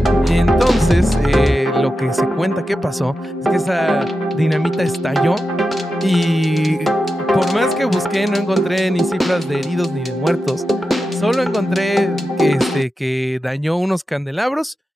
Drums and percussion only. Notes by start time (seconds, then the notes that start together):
0.06 cross-stick, closed hi-hat
0.27 closed hi-hat
0.48 kick, high conga
0.61 cross-stick, closed hi-hat
0.67 snare, closed hi-hat
0.69 closed hi-hat
0.82 low conga
0.91 kick, closed hi-hat
1.03 high conga
1.12 closed hi-hat
1.25 cross-stick
1.33 closed hi-hat
1.46 closed hi-hat
1.54 closed hi-hat
1.76 cross-stick
1.97 closed hi-hat
2.31 cross-stick, closed hi-hat
2.37 closed hi-hat
2.40 closed hi-hat
2.61 closed hi-hat
2.74 cross-stick
2.82 closed hi-hat
3.03 closed hi-hat
3.16 closed hi-hat
3.24 closed hi-hat
3.46 cross-stick, closed hi-hat
3.67 closed hi-hat
4.01 cross-stick, closed hi-hat
4.07 closed hi-hat
4.09 closed hi-hat
4.31 closed hi-hat
4.52 closed hi-hat
4.65 cross-stick
4.73 closed hi-hat
4.86 closed hi-hat
4.94 closed hi-hat
5.16 cross-stick, closed hi-hat
5.37 closed hi-hat
5.71 cross-stick, closed hi-hat
5.77 closed hi-hat
5.80 closed hi-hat
6.01 closed hi-hat
6.14 cross-stick
6.22 closed hi-hat
6.44 closed hi-hat
6.57 closed hi-hat
6.65 closed hi-hat
6.86 cross-stick, closed hi-hat
7.07 closed hi-hat
7.42 cross-stick, closed hi-hat
7.47 closed hi-hat
7.50 closed hi-hat
7.71 closed hi-hat
7.93 closed hi-hat
8.06 cross-stick
8.14 closed hi-hat
8.27 closed hi-hat
8.35 closed hi-hat
8.56 cross-stick, closed hi-hat
8.78 closed hi-hat
8.99 closed hi-hat
9.12 cross-stick
9.20 snare, closed hi-hat
9.42 closed hi-hat
9.55 cross-stick
9.63 closed hi-hat
9.84 closed hi-hat
10.05 closed hi-hat
10.27 cross-stick, closed hi-hat
10.48 closed hi-hat
10.69 closed hi-hat
10.82 cross-stick
10.91 snare, closed hi-hat
11.12 closed hi-hat
11.33 closed hi-hat
11.46 cross-stick
11.54 closed hi-hat
11.76 closed hi-hat
11.97 cross-stick, closed hi-hat
12.18 closed hi-hat
12.40 closed hi-hat
12.52 cross-stick
12.61 snare, closed hi-hat